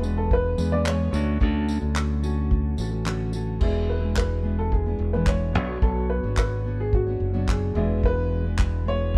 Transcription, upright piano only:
Already playing: B4
0.18 A4
0.33 B4
0.72 D5
0.87 C#5
3.62 G#4
3.90 B4
4.17 B4
4.59 A4
4.72 G#4
5.13 B4
5.28 C#5
5.83 A4
6.10 B4
6.39 B4
6.80 G#4
6.95 F#4
7.51 G#4
8.06 B4
8.88 C#5

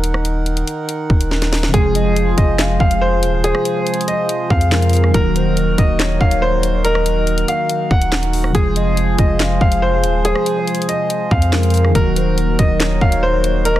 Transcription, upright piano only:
1.74 G#4
2.38 D#5
2.80 F5
3.01 C5
3.44 G#4
4.08 D#5
4.50 F5
5.14 A#4
5.78 D#5
6.21 F5
6.42 C5
6.84 A#4
7.48 F5
7.91 F#5
8.55 G#4
9.18 D#5
9.61 F5
9.82 C5
10.25 G#4
10.89 D#5
11.31 F5
11.95 A#4
12.59 D#5
13.01 F5
13.23 C5
13.65 A#4

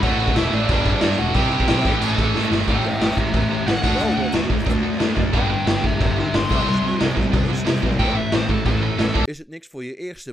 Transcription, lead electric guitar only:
0.03 F#4 F#5
0.36 E4 E5
0.54 D4 D5
0.95 D4 D5
1.18 F#4 F#5
1.35 G4 G5
2.00 A4 A5
2.70 E5 G5
2.85 E5 G5
3.02 E5 G5
3.19 G4 E5
3.34 G4 E5
3.49 G4 E5
3.66 F#5
5.33 B4 G5
5.50 B4 G5
5.67 B4 G5
5.85 G4 E5
6.02 G4 E5
6.19 G4 E5
6.35 C6
7.99 G5
8.16 E5
8.34 C5
8.49 A4
8.66 A4

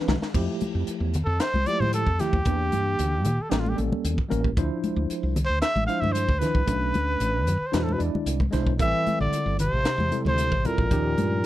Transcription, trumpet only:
1.25 A4
1.40 C5
1.67 D5
1.80 C5
1.94 A4
2.20 G4
3.42 A4
3.50 G4
3.59 F4
3.69 G4
5.46 C5
5.62 E5
5.87 F5
6.01 E5
6.12 C5
6.39 B4
7.66 C5
7.75 B4
7.84 A4
7.92 B4
8.81 E5
9.21 D5
9.60 C5
10.28 C5
10.66 A#4

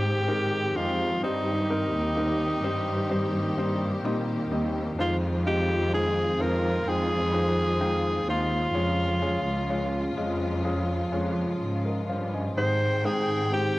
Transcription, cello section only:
Already playing: G#2
0.76 F2
1.23 G2
1.93 D#2
2.64 G2
3.57 G2
4.04 A#2
4.51 D#2
4.99 F2
6.39 F2
6.86 F2
8.27 D#2
8.73 F2
9.45 C#2
10.17 F2
11.11 F2
11.61 G#2
12.09 G2
12.57 G#2

